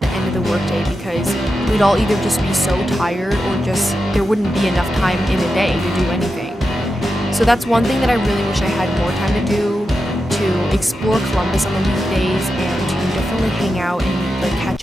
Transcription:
<<
  \new Staff \with { instrumentName = "Distorted electric guitar" } { \clef bass \time 4/4 \key e \minor \tempo 4 = 146 <e, b, e>8 <e, b,>8 <g, d g>4 r8. <e, b,>16 <c g c'>8 <e, b, e>8 | <d a>16 <g, d g>8 <e, b, e>4 <g, d>16 <fis, cis fis>8 <b, fis>16 <e, b,>8 r8. | <e, b, e>8 <e, b,>8 <g, d g>4 r8. <e, b,>16 <c g c'>8 <e, b, e>8 | <d a>16 <g, d g>8 <e, b, e>4 <g, d>16 <fis, cis fis>8 <b, fis>16 <e, b,>8 r8. |
<e, b, e>8 <e, b,>8 <g, d g>4 r8. <e, b,>16 <c g c'>8 <e, b, e>8 | <d a>16 <g, d g>8 <e, b, e>4 <g, d>16 <fis, cis fis>8 <b, fis>16 <e, b,>8 r8. | <e, b, e>8 <e, b,>8 <g, d g>4 r8. <e, b,>16 <c g c'>8 <e, b, e>8 | <d a>16 <g, d g>8 <e, b, e>8. <c g>16 <e, b,>16 <c g c'>8 <e, b, e>8 <g, d>16 <fis, cis fis>8. |
<e, b, e>8 <g, d>16 <a, e>16 <e, b,>8 r8 <c g c'>4~ <c g c'>16 <a, e>16 <e, b,>8 | }
  \new Staff \with { instrumentName = "Distorted electric guitar" } { \clef bass \time 4/4 \key e \minor <e, b, e>8 <e, b,>8 <g, d g>4 r8. <e, b,>16 <c g c'>8 <e, b, e>8 | <d a>16 <g, d g>8 <e, b, e>4 <g, d>16 <fis, cis fis>8 <b, fis>16 <e, b,>8 r8. | <e, b, e>8 <e, b,>8 <g, d g>4 r8. <e, b,>16 <c g c'>8 <e, b, e>8 | <d a>16 <g, d g>8 <e, b, e>4 <g, d>16 <fis, cis fis>8 <b, fis>16 <e, b,>8 r8. |
<e, b, e>8 <e, b,>8 <g, d g>4 r8. <e, b,>16 <c g c'>8 <e, b, e>8 | <d a>16 <g, d g>8 <e, b, e>4 <g, d>16 <fis, cis fis>8 <b, fis>16 <e, b,>8 r8. | <e, b, e>8 <e, b,>8 <g, d g>4 r8. <e, b,>16 <c g c'>8 <e, b, e>8 | <d a>16 <g, d g>8 <e, b, e>8. <c g>16 <e, b,>16 <c g c'>8 <e, b, e>8 <g, d>16 <fis, cis fis>8. |
<e, b, e>8 <g, d>16 <a, e>16 <e, b,>8 r8 <c g c'>4~ <c g c'>16 <a, e>16 <e, b,>8 | }
  \new Staff \with { instrumentName = "Picked electric bass" } { \clef bass \time 4/4 \key e \minor e,,8 e,,8 g,,4 r8. e,,16 c,8 e,,8 | d,16 g,,8 e,,4 g,,16 fis,,8 b,,16 e,,8 r8. | e,,8 e,,8 g,,4 r8. e,,16 c,8 e,,8 | d,16 g,,8 e,,4 g,,16 fis,,8 b,,16 e,,8 r8. |
e,,8 e,,8 g,,4 r8. e,,16 c,8 e,,8 | d,16 g,,8 e,,4 g,,16 fis,,8 b,,16 e,,8 r8. | e,,8 e,,8 g,,4 r8. e,,16 c,8 e,,8 | d,16 g,,8 e,,8. c,16 e,,16 c,8 e,,8 g,,16 fis,,8. |
e,,8 g,,16 a,,16 e,,8 r8 c,4~ c,16 a,,16 e,,8 | }
  \new DrumStaff \with { instrumentName = "Drums" } \drummode { \time 4/4 <hho bd>4 <hho sn>4 <hho bd>4 <hho sn>8 bd8 | <hho bd>8. bd16 <hho sn>8. bd16 hho8 bd8 <hho sn>4 | <hho bd>4 <hho sn>4 <hho bd>4 <hho sn>8 bd8 | <hho bd>8. bd16 <hho sn>8. bd16 hho8 bd8 <hho sn>4 |
<hho bd>8 sn8 <hho sn>4 <hho bd>4 <hho sn>8 bd8 | <hho bd>8. bd16 <hho sn>8. bd16 hho8 bd8 <hho sn>4 | <hho bd>4 <hho sn>4 <hho bd>4 <hho sn>8 bd8 | <hho bd>8 sn16 bd16 <hho sn>8 bd8 sn8 sn16 sn16 sn8 sn16 sn16 |
<hho bd>8 <hho bd>8 <hho sn>8 hho8 <hho bd>8 hho8 <hho sn>16 bd16 hho8 | }
>>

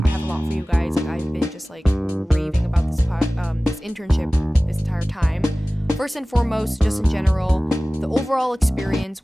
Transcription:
<<
  \new Staff \with { instrumentName = "Picked electric bass" } { \clef bass \time 5/4 \key ees \mixolydian \tempo 4 = 133 ees,4. ees,2 r8 g,4 | ees8 bes,,8 ees,8 bes,,2 r8 ees,8 ees,8 | aes,,4. aes,,2 r8 c,4 | aes,8 ees,8 aes,,8 ees,2 r8 c,8 bes,,8 | }
  \new DrumStaff \with { instrumentName = "Drums" } \drummode { \time 5/4 <cymc bd>8 <hh sn>8 hh8 <hh bd>8 <hh sn>8 <hh sn>8 <hh sn>8 hh8 <hh bd sn>8 hh8 | <hh bd>8 <hh bd sn>8 <hh bd sn>8 <hh bd sn>8 <hh sn>8 hh8 <hh sn>8 hh8 <hh bd>8 <hh bd sn>8 | <hh bd>8 hh8 hh8 <hh bd>8 <hh sn>8 hh8 <hh sn>8 hh8 <hh bd sn>8 hh8 | <hh bd>8 <hh bd>8 <hh bd>8 <hh bd>8 <hh sn>8 hh8 <hh sn>8 <hh sn>8 \tuplet 3/2 { <bd tommh>8 sn8 sn8 } | }
>>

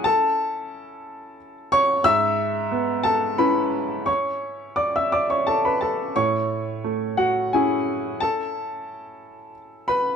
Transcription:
\new Staff \with { instrumentName = "Upright piano" } { \time 3/4 \key cis \phrygian \tempo 4 = 89 << { <a' a''>2 r8 <cis'' cis'''>8 | <e'' e'''>4. <a' a''>8 <b' b''>4 | <cis'' cis'''>4 <d'' d'''>16 <e'' e'''>16 <d'' d'''>16 <cis'' cis'''>16 <a' a''>16 <b' b''>16 <a' a''>8 | <cis'' cis'''>4. <fis' fis''>8 <gis' gis''>4 |
<a' a''>2 r8 <b' b''>8 | } \\ { <cis' e'>2. | gis,4 b4 <cis' e'>4~ | <cis' e'>2. | a,4 a4 <cis' e'>4~ |
<cis' e'>2. | } >> }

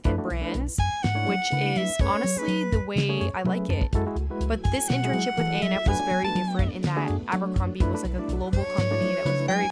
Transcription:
<<
  \new Staff \with { instrumentName = "Soprano saxophone" } { \time 4/4 \key e \mixolydian \tempo 4 = 124 r4. gis''8 fis''4. e''8 | cis''8. b'4 r2 r16 | r4. gis''8 fis''4. e''8 | gis''8. a''4 r2 r16 |
r4. cis''2 gis''8 | }
  \new Staff \with { instrumentName = "Reed electric piano" } { \time 4/4 \key e \mixolydian << { r1 | r2 r8 cis''8 e''8 a''8 | r1 | r1 |
r1 | } \\ { <a d' e' b'>16 <a d' e' fis'>16 e'16 <a d' e' b'>8 <e' b'>16 r8 <e' b'>16 <a d' e' cis''>8 <e' gis'>16 <a d' e' b'>8. r16 | <a cis' gis' b'>16 <a cis' b'>16 r16 <a cis' gis' cis''>8 <gis' b'>16 r8 <gis' cis''>16 <a cis' gis' cis''>8 <gis' b'>16 <a cis' gis' b'>8. r16 | <gis e' fis' a'>16 <gis e' fis' gis'>16 fis'16 <gis e' fis' b'>8 <fis' b'>16 r8 <fis' b'>16 <gis e' fis' gis'>8 <fis' gis'>16 <e' fis' gis' a'>8. r16 | <a d' fis' b'>16 <a d' fis' cis''>16 <fis' cis''>16 <a d' fis' b'>8 <fis' b'>16 r8 <fis' d''>16 <a d' fis' gis'>8 r16 <a d' fis' cis''>8. r16 |
<a d' e' b'>16 <a d' e' b'>16 r16 <a d' e' d''>8 <e' d''>16 r8 <e' b'>16 <a d' e' d''>8 b'16 <a d' e' b'>8. r16 | } >> }
  \new Staff \with { instrumentName = "String machine" } { \time 4/4 \key e \mixolydian r1 | r1 | <fis a e' gis''>1 | <a b d'>1 |
<fis d' a' b'>1 | }
  \new Staff \with { instrumentName = "Fingered electric bass" } { \clef bass \time 4/4 \key e \mixolydian fis,16 r16 b,,16 r16 b,,16 r16 fis,16 r16 gis,8 fis16 r16 cis8 fis16 r16 | fis,16 r16 fis16 r16 fis8 fis,16 r16 cis8 fis,16 r16 fis8 fis,16 r16 | fis,16 r16 cis,16 r16 cis,16 r16 fis,16 r16 b,8 fis16 r16 e8 fis16 r16 | fis,16 r16 fis16 r16 fis8 fis,16 r16 d8 fis,16 r16 fis8 fis,16 r16 |
fis,16 r16 b,,16 r16 b,,16 r16 fis,16 r16 gis,8 fis16 r16 cis8 fis16 r16 | }
  \new DrumStaff \with { instrumentName = "Drums" } \drummode { \time 4/4 <hh bd>8 hh8 hh8 <hh bd>8 <hh sn>8 hh8 hh8 hh8 | <hh bd>8 hh8 hh8 <hh bd>8 <hh sn>8 hh8 tommh8 toml16 bd16 | <hh bd>8 hh8 hh8 <hh bd>8 <hh sn>8 hh8 hh8 hh8 | <hh bd>8 hh8 hh8 <hh bd>8 <hh sn>8 hh8 hh8 <hh bd>8 |
<hh bd>8 hh8 hh8 <hh bd>8 <hh sn>8 hh8 hh8 hh8 | }
>>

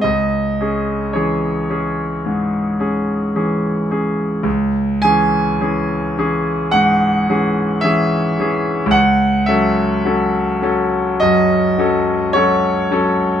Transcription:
\new Staff \with { instrumentName = "Grand piano" } { \time 4/4 \key cis \minor \tempo 4 = 54 << { dis''4 cis''2 r4 | r8 gis''4. fis''4 e''4 | fis''8 e''4. dis''4 cis''4 | } \\ { cis,8 <cis' gis'>8 <e cis' gis'>8 <cis' gis'>8 gis,8 <cis' gis'>8 <e cis' gis'>8 <cis' gis'>8 | cis,8 <e cis' gis'>8 <e cis' gis'>8 <e cis' gis'>8 gis,8 <e cis' gis'>8 <e cis' gis'>8 <e cis' gis'>8 | cis,8 <fis cis' a'>8 <fis cis' a'>8 <fis cis' a'>8 fis,8 <fis cis' a'>8 <fis cis' a'>8 <fis cis' a'>8 | } >> }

